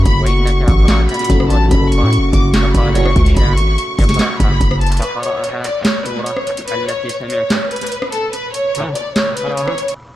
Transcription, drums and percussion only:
0.05 kick, closed hi-hat
0.26 closed hi-hat
0.47 closed hi-hat
0.68 kick, closed hi-hat
0.88 snare, clap, closed hi-hat
1.09 closed hi-hat
1.14 closed hi-hat
1.19 closed hi-hat
1.24 closed hi-hat
1.30 kick, closed hi-hat
1.40 cross-stick
1.50 closed hi-hat
1.71 kick, closed hi-hat
1.92 closed hi-hat
2.13 closed hi-hat
2.33 kick, closed hi-hat
2.54 snare, clap, closed hi-hat
2.74 kick, closed hi-hat
2.95 closed hi-hat
3.06 cross-stick
3.16 kick, closed hi-hat
3.26 closed hi-hat
3.36 kick, closed hi-hat
3.57 closed hi-hat
3.78 closed hi-hat
3.99 kick, closed hi-hat, open hi-hat
4.04 closed hi-hat
4.09 snare, closed hi-hat
4.14 closed hi-hat
4.19 snare, clap, closed hi-hat
4.40 kick, closed hi-hat
4.61 kick, closed hi-hat
4.71 cross-stick
4.81 closed hi-hat, open hi-hat
4.87 closed hi-hat
4.92 closed hi-hat
4.97 closed hi-hat
5.02 closed hi-hat
5.23 closed hi-hat
5.44 closed hi-hat
5.64 closed hi-hat
5.85 snare, clap, closed hi-hat
6.06 closed hi-hat
6.26 closed hi-hat
6.37 cross-stick
6.47 closed hi-hat
6.57 closed hi-hat
6.68 closed hi-hat
6.89 closed hi-hat
7.09 closed hi-hat
7.30 closed hi-hat
7.50 snare, clap, closed hi-hat
7.71 closed hi-hat
7.76 closed hi-hat
7.81 closed hi-hat
7.87 closed hi-hat
7.92 closed hi-hat
8.02 cross-stick
8.12 closed hi-hat
8.33 closed hi-hat
8.54 closed hi-hat
8.75 closed hi-hat
8.95 closed hi-hat
9.16 snare, clap, closed hi-hat
9.37 closed hi-hat
9.57 closed hi-hat
9.68 cross-stick
9.78 closed hi-hat
9.88 closed hi-hat

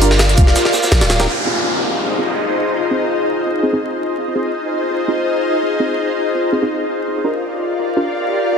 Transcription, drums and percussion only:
0.01 closed hi-hat, shaker
0.11 snare
0.19 snare, closed hi-hat, shaker
0.29 snare, closed hi-hat
0.37 kick, closed hi-hat, shaker
0.47 snare
0.56 snare, closed hi-hat, shaker
0.65 snare
0.73 snare, shaker
0.83 snare, shaker
0.92 snare, closed hi-hat
1.01 snare, closed hi-hat
1.10 snare, closed hi-hat, shaker
1.20 snare, closed hi-hat

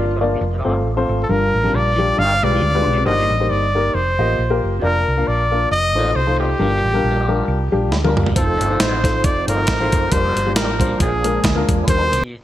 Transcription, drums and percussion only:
7.92 snare
8.05 high tom
8.17 mid tom
8.26 floor tom
8.36 kick, closed hi-hat
8.61 closed hi-hat
8.80 snare, closed hi-hat
9.04 kick, snare, closed hi-hat
9.24 kick, closed hi-hat
9.48 closed hi-hat
9.67 kick, snare, closed hi-hat
9.92 kick, closed hi-hat
10.12 kick, closed hi-hat
10.37 closed hi-hat
10.56 snare, closed hi-hat
10.80 kick, closed hi-hat
11.00 kick, closed hi-hat
11.24 closed hi-hat
11.44 kick, snare, closed hi-hat
11.69 kick, closed hi-hat
11.88 kick, closed hi-hat
12.13 closed hi-hat

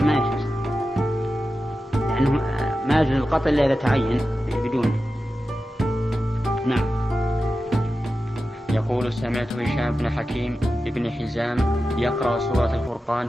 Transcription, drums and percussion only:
0.00 frame drum
0.32 frame drum
0.65 frame drum
0.96 frame drum
1.93 riq, frame drum
2.26 riq, frame drum
2.58 riq, frame drum
2.90 riq, frame drum
3.55 riq
3.86 riq, frame drum
4.19 riq, frame drum
4.51 riq, frame drum
4.83 riq, frame drum
5.48 riq
5.79 riq, frame drum
6.12 riq, frame drum
6.45 riq, frame drum
6.76 riq, frame drum
7.41 riq
7.72 riq, frame drum
8.04 riq, frame drum
8.36 riq, frame drum
8.69 riq, frame drum
9.01 riq
9.17 riq
9.34 riq
9.50 riq
9.65 riq, frame drum
9.99 riq
10.29 riq, frame drum
10.62 riq, frame drum
10.95 riq
11.26 riq
11.57 riq, frame drum
11.90 riq, frame drum
12.22 riq, frame drum
12.54 riq, frame drum

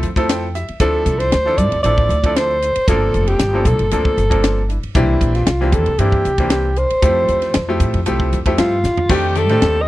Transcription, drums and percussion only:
0.03 hi-hat pedal, ride
0.16 kick, ride
0.29 snare, hi-hat pedal, ride
0.55 snare, hi-hat pedal, ride
0.68 ride
0.80 kick, hi-hat pedal, ride
1.06 kick, hi-hat pedal, ride
1.20 snare, ride
1.32 snare, hi-hat pedal, ride
1.46 snare
1.58 kick, hi-hat pedal, ride
1.72 ride
1.84 hi-hat pedal, ride
1.98 kick
2.10 hi-hat pedal, ride
2.24 kick, ride
2.36 snare, hi-hat pedal, ride
2.62 hi-hat pedal, ride
2.76 ride
2.88 kick, hi-hat pedal, ride
3.14 hi-hat pedal, ride
3.27 ride
3.39 snare, hi-hat pedal, ride
3.65 kick, hi-hat pedal, ride
3.79 ride
3.91 hi-hat pedal, ride
4.05 kick
4.18 hi-hat pedal, ride
4.31 kick, ride
4.44 snare, hi-hat pedal, ride
4.70 hi-hat pedal, ride
4.83 ride
4.95 kick, hi-hat pedal, ride
5.21 kick, hi-hat pedal, ride
5.35 snare, ride
5.47 snare, hi-hat pedal, ride
5.60 snare
5.72 kick, hi-hat pedal, ride
5.86 ride
5.99 hi-hat pedal, ride
6.12 kick
6.25 hi-hat pedal, ride
6.38 kick, ride
6.50 snare, hi-hat pedal, ride
6.76 hi-hat pedal, ride
6.90 ride
7.02 kick, hi-hat pedal, ride
7.29 hi-hat pedal, ride
7.42 snare, ride
7.54 snare, hi-hat pedal, ride
7.80 kick, hi-hat pedal, ride
7.94 ride
8.06 hi-hat pedal, ride
8.20 kick
8.33 hi-hat pedal, ride
8.46 kick, ride
8.58 snare, hi-hat pedal, ride
8.84 snare, hi-hat pedal
8.97 floor tom
9.09 kick, crash
9.35 hi-hat pedal, ride
9.49 snare, ride
9.62 snare, ride

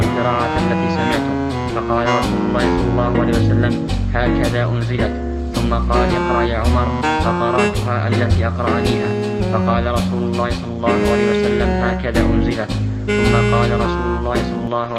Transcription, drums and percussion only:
0.01 snare, hi-hat pedal
0.39 snare
0.57 brush sweep, snare
1.11 snare, hi-hat pedal
1.49 snare
1.67 brush sweep, snare
2.21 snare, hi-hat pedal
2.58 snare
2.77 brush sweep, snare
3.32 snare, hi-hat pedal
3.70 snare
3.88 brush sweep, snare
4.43 snare, hi-hat pedal
4.80 snare
4.99 brush sweep, snare
5.54 snare, hi-hat pedal
5.91 snare
6.08 brush sweep, snare
6.64 snare, hi-hat pedal
7.01 snare
7.19 brush sweep, snare
7.74 snare, hi-hat pedal
8.12 snare
8.29 brush sweep, snare
8.66 snare
8.84 snare, hi-hat pedal
9.22 snare
9.41 brush sweep, snare
9.96 snare, hi-hat pedal
10.32 snare
10.50 brush sweep, snare
11.04 snare, hi-hat pedal
11.42 snare
11.59 brush sweep, snare
12.14 snare, hi-hat pedal
12.50 snare
12.68 brush sweep, snare
13.23 snare, hi-hat pedal
13.61 snare
13.79 brush sweep, snare
14.35 snare, hi-hat pedal

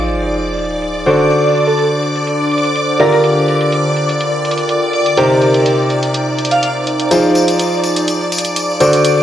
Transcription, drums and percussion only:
0.09 closed hi-hat
0.22 closed hi-hat
0.34 closed hi-hat
0.58 closed hi-hat
0.64 closed hi-hat
0.71 closed hi-hat
0.82 closed hi-hat
1.06 closed hi-hat
1.19 closed hi-hat
1.30 closed hi-hat
1.55 closed hi-hat
1.67 closed hi-hat
1.79 closed hi-hat
2.03 closed hi-hat
2.16 closed hi-hat
2.27 closed hi-hat
2.51 closed hi-hat
2.58 closed hi-hat
2.64 closed hi-hat
2.76 closed hi-hat
3.00 closed hi-hat
3.12 closed hi-hat
3.24 closed hi-hat
3.48 closed hi-hat
3.61 closed hi-hat
3.72 closed hi-hat
3.96 closed hi-hat
4.09 closed hi-hat
4.21 closed hi-hat
4.45 closed hi-hat
4.51 closed hi-hat
4.58 closed hi-hat
4.69 closed hi-hat
4.93 closed hi-hat
5.06 closed hi-hat
5.17 closed hi-hat
5.42 closed hi-hat
5.54 closed hi-hat
5.66 closed hi-hat
5.90 closed hi-hat
6.03 closed hi-hat
6.14 closed hi-hat
6.39 closed hi-hat
6.45 closed hi-hat
6.51 closed hi-hat
6.63 closed hi-hat
6.87 closed hi-hat
7.00 closed hi-hat
7.11 closed hi-hat, tambourine
7.24 tambourine
7.35 closed hi-hat, tambourine
7.48 closed hi-hat, tambourine
7.59 closed hi-hat, tambourine
7.72 tambourine
7.83 closed hi-hat, tambourine
7.96 closed hi-hat, tambourine
8.07 closed hi-hat, tambourine
8.21 tambourine
8.32 closed hi-hat, tambourine
8.38 closed hi-hat
8.44 closed hi-hat, tambourine
8.56 closed hi-hat, tambourine
8.69 tambourine
8.80 closed hi-hat, tambourine
8.93 closed hi-hat, tambourine
9.04 closed hi-hat, tambourine
9.17 tambourine

